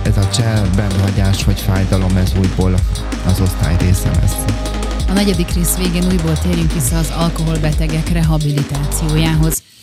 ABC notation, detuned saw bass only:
X:1
M:4/4
L:1/8
Q:1/4=176
K:Gphr
V:1 name="Detuned saw bass" clef=bass
G,,3 B,,,2 z2 G,,, | A,,,3 A,,,4- A,,,- | A,,,3 A,,,4- A,,, | A,,,3 A,,,4- A,,,- |
A,,,3 A,,, E,,2 A,,,2 | G,,,3 G,,,2 G,,,3 | z3 G,,,2 G,,,3 |]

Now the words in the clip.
ez a cserben hagyás vagy fájdalom, ez újból az osztály része lesz. A negyedik rész végén újból térjünk vissza az alkoholbetegek rehabilitációjához.